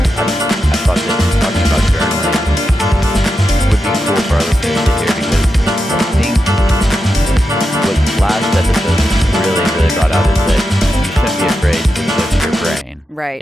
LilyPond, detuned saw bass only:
\new Staff \with { instrumentName = "Detuned saw bass" } { \clef bass \time 4/4 \key c \major \tempo 4 = 131 r4 r16 d,16 r4 f,16 g,,16 r16 f,16 d,16 g,,16 | g,,16 r4 d,16 r8 g,16 g,,16 r16 g,,16 r16 g,16 f,,16 g,,16 | r4 r16 d,16 r2 g,,16 r16 | g,,16 r4 d,16 r8 g,16 g,,16 r16 g,,16 r16 g,16 f,,16 g,,16 |
r4 r16 d,16 r4 f,16 g,,16 r16 f,16 d,16 g,,16 | g,,16 r4 d,16 r8 g,16 g,,16 r16 g,,16 r16 g,16 f,,16 g,,16 | r4 r16 d,16 r4 r16 f,,16 r4 | }